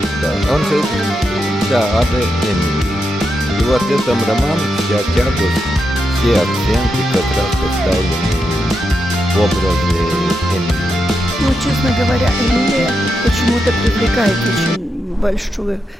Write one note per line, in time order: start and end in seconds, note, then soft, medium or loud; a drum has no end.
0.00 0.30 D2 medium
0.00 0.83 G2 medium
0.00 0.42 G3 medium
0.00 0.43 A#3 medium
0.00 0.43 D4 medium
0.00 5.73 G4 medium
0.00 0.44 A4 medium
0.00 5.73 G5 medium
0.00 snare loud
0.00 closed hi-hat medium
0.05 0.30 G5 medium
0.23 1.82 A#3 medium
0.23 closed hi-hat medium
0.32 0.51 G2 medium
0.32 0.44 F5 medium
0.42 0.87 G2 medium
0.42 0.82 D3 medium
0.42 0.63 G3 medium
0.42 0.63 A#3 medium
0.42 0.62 D4 medium
0.42 0.62 A4 medium
0.42 0.57 D5 medium
0.42 kick loud
0.42 closed hi-hat medium
0.53 0.71 C#5 medium
0.53 kick medium
0.62 0.80 G3 medium
0.62 0.82 G3 medium
0.62 0.82 A#3 medium
0.62 0.83 D4 medium
0.62 0.84 A4 medium
0.62 closed hi-hat medium
0.71 0.85 C5 medium
0.82 1.03 G3 medium
0.82 1.03 A#3 medium
0.82 1.03 D4 medium
0.82 1.02 A4 medium
0.82 0.99 A#4 medium
0.82 snare loud
0.82 closed hi-hat medium
0.93 1.11 G2 medium
0.99 1.10 G4 medium
1.03 1.22 G3 medium
1.03 1.22 A#3 medium
1.03 1.23 D4 medium
1.03 1.23 A4 medium
1.03 closed hi-hat medium
1.10 1.26 F4 medium
1.22 1.66 G2 medium
1.22 1.58 G2 loud
1.22 1.62 D3 medium
1.22 1.43 G3 medium
1.22 1.44 A#3 medium
1.22 1.43 D4 loud
1.22 1.37 D4 medium
1.22 1.42 A4 loud
1.22 kick loud
1.22 closed hi-hat medium
1.38 1.75 G4 medium
1.38 closed hi-hat medium
1.42 1.61 G3 medium
1.42 1.62 A#3 medium
1.42 1.63 D4 medium
1.42 1.63 A4 medium
1.61 1.80 G2 medium
1.61 2.01 G3 medium
1.61 2.02 A#3 medium
1.61 2.02 D4 medium
1.61 2.02 A4 medium
1.61 snare loud
1.61 closed hi-hat loud
1.81 3.40 A#3 medium
1.81 closed hi-hat medium
1.92 2.19 E2 medium
2.01 2.45 G2 medium
2.01 2.41 D3 medium
2.01 2.22 G3 medium
2.01 2.21 A#3 medium
2.01 2.20 D4 medium
2.01 2.20 A4 medium
2.01 kick loud
2.01 closed hi-hat loud
2.12 kick medium
2.20 2.40 E2 medium
2.20 2.39 G3 medium
2.20 2.40 A#3 medium
2.20 2.41 D4 medium
2.20 2.41 A4 medium
2.20 closed hi-hat medium
2.40 2.62 G3 medium
2.40 2.61 A#3 medium
2.40 2.60 D4 medium
2.40 2.60 A4 medium
2.40 snare loud
2.40 closed hi-hat medium
2.53 2.78 D2 medium
2.60 2.79 G3 medium
2.60 2.80 A#3 medium
2.60 2.80 D4 medium
2.60 2.80 A4 medium
2.60 closed hi-hat medium
2.78 3.24 G2 loud
2.78 3.17 G2 medium
2.78 3.19 D3 loud
2.78 3.00 G3 medium
2.78 3.00 A#3 medium
2.78 2.99 D4 medium
2.78 2.99 A4 loud
2.78 kick loud
2.78 closed hi-hat medium
2.99 3.19 G3 medium
2.99 3.19 A#3 medium
2.99 3.19 D4 medium
2.99 3.20 A4 medium
2.99 closed hi-hat medium
3.19 3.48 D2 medium
3.19 3.58 G3 medium
3.19 3.57 A#3 medium
3.19 3.58 D4 medium
3.19 3.58 A4 medium
3.19 3.46 G5 medium
3.19 snare loud
3.19 closed hi-hat medium
3.40 4.39 A#3 medium
3.40 closed hi-hat medium
3.50 3.68 G2 medium
3.50 3.63 F5 medium
3.57 3.98 G2 medium
3.57 3.98 D3 medium
3.57 3.80 G3 medium
3.57 3.79 A#3 medium
3.57 3.78 D4 medium
3.57 3.77 A4 medium
3.57 kick loud
3.57 closed hi-hat medium
3.63 3.75 D5 medium
3.70 kick medium
3.75 3.97 D4 medium
3.75 3.97 A4 medium
3.75 3.87 C5 medium
3.80 3.96 G3 medium
3.80 3.98 G3 medium
3.80 3.97 A#3 medium
3.80 closed hi-hat medium
3.89 4.02 C5 medium
3.97 4.19 G3 medium
3.97 4.18 A#3 medium
3.97 4.17 D4 medium
3.97 4.17 A4 medium
3.97 snare loud
3.97 closed hi-hat medium
4.02 4.13 A#4 medium
4.10 4.27 G2 medium
4.10 4.28 G4 medium
4.18 4.36 G3 medium
4.18 4.36 A#3 medium
4.18 4.36 D4 medium
4.18 4.37 A4 medium
4.18 closed hi-hat medium
4.28 4.39 F4 medium
4.36 4.77 G2 medium
4.36 4.74 G2 loud
4.36 4.77 D3 medium
4.36 4.57 G3 medium
4.36 4.55 A#3 loud
4.36 4.55 D4 loud
4.36 4.54 A4 loud
4.36 kick loud
4.36 closed hi-hat loud
4.41 4.52 D4 medium
4.55 4.76 G3 medium
4.55 4.75 A#3 medium
4.55 4.76 D4 medium
4.55 4.77 A4 medium
4.55 4.92 D5 medium
4.55 closed hi-hat medium
4.76 4.96 G2 medium
4.76 5.15 G3 medium
4.76 5.15 A#3 medium
4.76 5.14 D4 medium
4.76 5.15 A4 medium
4.76 snare loud
4.76 closed hi-hat loud
4.98 5.77 A#3 medium
4.98 closed hi-hat medium
5.07 5.34 E2 medium
5.14 5.55 G2 medium
5.14 5.55 D3 medium
5.14 5.37 G3 medium
5.14 5.37 A#3 medium
5.14 5.35 D4 medium
5.14 5.35 A4 loud
5.14 kick loud
5.14 closed hi-hat medium
5.27 kick medium
5.36 5.55 E2 medium
5.36 5.54 G3 medium
5.36 5.55 A#3 medium
5.36 5.55 D4 medium
5.36 5.56 A4 medium
5.36 5.76 A#5 medium
5.36 closed hi-hat medium
5.55 5.76 G3 medium
5.55 5.75 A#3 medium
5.55 5.75 D4 medium
5.55 5.75 A4 medium
5.55 snare loud
5.55 closed hi-hat medium
5.65 5.75 D2 medium
5.75 6.32 C2 medium
5.75 5.94 C3 medium
5.75 5.95 F3 medium
5.75 5.96 C4 medium
5.75 5.96 F4 medium
5.75 5.96 G4 medium
5.75 8.90 G4 medium
5.75 12.24 F5 medium
5.75 5.99 G5 medium
5.75 12.25 C6 medium
5.75 kick loud
5.75 closed hi-hat medium
5.95 6.74 C3 medium
5.95 6.33 F3 loud
5.95 6.17 C4 medium
5.95 6.16 F4 loud
5.95 6.15 G4 loud
5.95 closed hi-hat loud
5.99 6.18 F5 medium
6.15 6.74 F3 medium
6.15 6.34 C4 soft
6.15 6.35 F4 medium
6.15 6.36 G4 medium
6.15 6.36 D5 medium
6.15 closed hi-hat medium
6.33 6.62 G2 medium
6.33 6.74 F3 medium
6.33 6.74 C4 medium
6.33 6.76 F4 medium
6.33 6.74 G4 medium
6.33 6.56 C5 medium
6.33 snare loud
6.33 closed hi-hat medium
6.54 7.54 G3 medium
6.54 6.75 A#4 medium
6.54 closed hi-hat medium
6.64 6.82 C2 medium
6.74 7.14 C3 medium
6.74 7.12 F3 medium
6.74 6.95 C4 medium
6.74 6.94 F4 medium
6.74 7.90 G4 medium
6.74 6.92 G4 medium
6.74 kick loud
6.74 closed hi-hat medium
6.84 kick medium
6.93 7.12 C3 medium
6.93 7.12 C4 medium
6.93 7.13 F4 medium
6.93 7.13 G4 medium
6.93 closed hi-hat medium
7.12 7.53 F3 medium
7.12 7.33 C4 medium
7.12 7.33 F4 medium
7.12 7.31 G4 medium
7.12 snare loud
7.12 closed hi-hat medium
7.23 7.41 C2 medium
7.32 7.53 C4 medium
7.32 7.53 F4 medium
7.32 7.53 G4 medium
7.32 closed hi-hat medium
7.52 7.89 C2 medium
7.52 7.93 C3 loud
7.52 7.90 F3 medium
7.52 7.74 C4 medium
7.52 7.73 F4 loud
7.52 7.71 G4 loud
7.52 kick loud
7.52 closed hi-hat medium
7.72 8.32 F3 medium
7.72 7.91 C4 medium
7.72 7.91 F4 medium
7.72 7.92 G4 medium
7.72 closed hi-hat medium
7.91 8.11 C2 medium
7.91 8.32 F3 medium
7.91 8.33 C4 medium
7.91 8.33 F4 medium
7.91 8.32 G4 medium
7.91 snare loud
7.91 closed hi-hat medium
8.12 8.92 G3 medium
8.12 closed hi-hat medium
8.23 8.50 A1 medium
8.23 snare soft
8.32 8.72 C3 medium
8.32 8.72 F3 medium
8.32 8.53 C4 loud
8.32 8.53 F4 medium
8.32 8.51 G4 medium
8.32 kick loud
8.32 closed hi-hat loud
8.42 kick medium
8.51 8.70 A1 medium
8.51 8.73 C4 medium
8.51 8.73 F4 medium
8.51 8.72 G4 medium
8.51 closed hi-hat medium
8.70 8.92 F3 medium
8.70 8.91 C4 medium
8.70 8.91 F4 medium
8.70 8.90 G4 medium
8.70 9.11 G5 loud
8.70 snare loud
8.70 closed hi-hat loud
8.82 8.90 G2 medium
8.90 9.47 F2 loud
8.90 9.10 F2 medium
8.90 9.10 C3 medium
8.90 9.10 F3 medium
8.90 9.11 A3 medium
8.90 9.11 C4 medium
8.90 9.12 F4 medium
8.90 12.24 A4 medium
8.90 kick loud
8.90 closed hi-hat medium
9.10 9.88 F2 medium
9.10 9.51 C3 loud
9.10 9.32 F3 loud
9.10 9.31 A3 medium
9.10 9.31 C4 loud
9.10 9.30 F4 loud
9.10 9.35 F5 medium
9.10 closed hi-hat loud
9.30 9.49 F3 medium
9.30 9.49 A3 medium
9.30 9.50 C4 medium
9.30 9.50 F4 medium
9.30 closed hi-hat medium
9.35 9.52 D5 medium
9.49 9.78 C2 medium
9.49 9.87 F3 medium
9.49 9.89 A3 medium
9.49 9.89 C4 medium
9.49 9.89 F4 medium
9.49 9.71 C5 medium
9.49 snare loud
9.49 closed hi-hat medium
9.70 11.27 A3 medium
9.70 10.49 C5 medium
9.70 closed hi-hat medium
9.82 10.00 F2 medium
9.88 10.29 F2 medium
9.88 10.30 C3 medium
9.88 10.10 F3 loud
9.88 10.11 A3 medium
9.88 10.09 C4 loud
9.88 10.08 F4 loud
9.88 kick loud
9.88 closed hi-hat loud
10.00 kick medium
10.09 10.26 F3 medium
10.09 10.30 F3 medium
10.09 10.28 A3 medium
10.09 10.28 C4 medium
10.09 10.28 F4 medium
10.09 closed hi-hat medium
10.27 10.49 F3 medium
10.27 10.50 A3 medium
10.27 10.49 C4 medium
10.27 10.48 F4 medium
10.27 snare loud
10.27 closed hi-hat loud
10.41 10.59 F2 medium
10.49 10.67 F3 medium
10.49 10.67 A3 medium
10.49 10.67 C4 medium
10.49 10.68 F4 medium
10.49 closed hi-hat medium
10.68 11.09 F2 loud
10.68 11.06 F2 loud
10.68 11.09 C3 loud
10.68 10.89 F3 medium
10.68 10.87 A3 loud
10.68 10.87 C4 loud
10.68 10.87 F4 loud
10.68 10.90 G5 loud
10.68 kick loud
10.68 closed hi-hat medium
10.88 11.07 F3 medium
10.88 11.07 A3 medium
10.88 11.07 C4 medium
10.88 11.08 F4 medium
10.88 11.29 F5 medium
10.88 closed hi-hat medium
11.08 11.28 F2 medium
11.08 11.47 F3 medium
11.08 11.48 A3 medium
11.08 11.48 C4 medium
11.08 11.49 F4 medium
11.08 snare loud
11.08 closed hi-hat medium
11.27 12.27 A3 medium
11.27 closed hi-hat medium
11.32 11.48 D5 medium
11.38 11.66 D2 medium
11.38 snare soft
11.48 11.88 F2 medium
11.48 11.88 C3 medium
11.48 11.68 F3 medium
11.48 11.67 A3 medium
11.48 11.67 C4 loud
11.48 11.66 F4 medium
11.48 11.68 D5 medium
11.48 kick loud
11.48 snare medium
11.67 11.87 D2 medium
11.67 11.86 F3 medium
11.67 11.87 A3 medium
11.67 11.87 C4 medium
11.67 11.88 F4 medium
11.67 11.89 F5 medium
11.67 high tom medium
11.88 12.08 F3 medium
11.88 12.07 A3 medium
11.88 12.07 C4 medium
11.88 12.06 F4 medium
11.88 12.09 F5 medium
11.88 mid tom medium
11.97 12.25 F#2 loud
12.07 12.27 F3 medium
12.07 12.27 A3 medium
12.07 12.27 C4 medium
12.07 12.26 F4 medium
12.07 floor tom medium
12.26 12.46 G2 medium
12.26 12.48 G2 medium
12.26 12.48 D3 loud
12.26 12.49 G3 loud
12.26 14.77 A3 medium
12.26 12.50 A#3 loud
12.26 12.50 D4 loud
12.26 12.48 G4 loud
12.26 12.50 D5 medium
12.26 14.77 G5 medium
12.26 kick loud
12.26 crash loud
12.30 12.50 A4 loud
12.47 12.69 G2 medium
12.47 12.68 D3 medium
12.47 12.69 G3 medium
12.47 12.69 A#3 medium
12.47 12.70 D4 medium
12.47 12.68 G4 medium
12.47 12.70 A4 loud
12.47 12.90 F5 loud
12.47 kick medium
12.47 ride medium
12.56 12.66 G3 medium
12.67 12.86 G2 medium
12.67 12.85 D3 medium
12.67 12.87 G3 medium
12.67 12.87 A#3 loud
12.67 12.88 D4 medium
12.67 12.87 G4 loud
12.67 12.87 A4 loud
12.67 snare loud
12.67 ride loud
12.77 12.87 E3 medium
12.86 13.05 G2 medium
12.86 13.05 D3 medium
12.86 13.07 G3 medium
12.86 13.07 A#3 loud
12.86 13.07 D4 medium
12.86 13.07 G4 loud
12.86 13.08 A4 medium
12.86 13.29 G5 loud
12.86 ride medium
13.06 13.26 G2 medium
13.06 13.25 D3 medium
13.06 13.27 G3 medium
13.06 13.28 A#3 medium
13.06 13.28 D4 loud
13.06 13.26 G4 loud
13.06 13.28 A4 loud
13.06 ride loud
13.27 13.73 E2 medium
13.27 13.47 G2 medium
13.27 13.46 D3 medium
13.27 13.48 G3 medium
13.27 13.48 A#3 medium
13.27 13.48 D4 medium
13.27 13.45 G4 medium
13.27 13.48 A4 medium
13.27 13.49 A5 loud
13.27 kick medium
13.27 ride medium
13.44 13.67 G2 loud
13.44 13.67 D3 medium
13.44 13.66 G3 loud
13.44 13.67 G4 loud
13.44 ride loud
13.48 13.68 G3 loud
13.48 13.67 A#3 loud
13.48 13.68 D4 medium
13.48 13.68 A4 loud
13.48 13.67 A#5 loud
13.48 snare loud
13.67 13.87 G2 medium
13.67 13.86 D3 medium
13.67 13.87 G3 medium
13.67 13.87 A#3 medium
13.67 13.88 D4 medium
13.67 13.87 G4 medium
13.67 13.88 A4 medium
13.67 13.98 A5 loud
13.67 ride medium
13.75 13.94 G2 loud
13.86 14.05 G2 loud
13.86 14.04 D3 loud
13.86 14.05 G3 loud
13.86 14.06 A#3 loud
13.86 14.06 D4 loud
13.86 14.07 G4 loud
13.86 14.07 A4 loud
13.86 kick loud
13.86 ride loud
13.96 14.14 G2 loud
13.96 14.06 F5 medium
14.05 14.25 G2 medium
14.05 14.25 D3 loud
14.05 14.26 G3 medium
14.05 14.26 A#3 medium
14.05 14.26 D4 loud
14.05 14.28 G4 loud
14.05 14.26 A4 medium
14.05 14.68 G5 loud
14.05 kick medium
14.05 ride medium
14.25 14.46 G2 medium
14.25 14.54 A#2 loud
14.25 14.45 D3 medium
14.25 14.46 G3 loud
14.25 14.46 A#3 loud
14.25 14.47 D4 loud
14.25 14.48 G4 loud
14.25 14.47 A4 medium
14.25 snare loud
14.25 ride loud
14.46 14.65 G2 medium
14.46 14.64 D3 medium
14.46 14.65 G3 loud
14.46 14.65 A#3 medium
14.46 14.66 D4 medium
14.46 14.67 G4 medium
14.46 14.66 A4 medium
14.46 ride medium
14.57 14.77 E3 medium
14.65 14.77 G2 medium
14.65 14.77 D3 loud
14.65 14.77 G3 loud
14.65 14.77 A#3 loud
14.65 14.77 D4 loud
14.65 14.77 G4 loud
14.65 14.77 A4 loud
14.65 14.77 D5 medium
14.65 ride loud